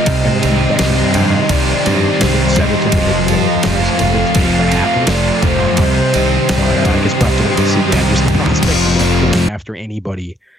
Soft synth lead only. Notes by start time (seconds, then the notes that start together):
Already playing: D#5
0.80 D#5
1.50 D5
2.22 C5
2.58 D#5
3.66 F5
4.37 F5
5.08 D5
5.42 C5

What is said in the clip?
and maybe that can, uh, you know, convince Everton to maybe lower the price a little bit to make that happen. Um, but uh, I guess we'll have to wait and see. Yeah, just the prospect of, of going after anybody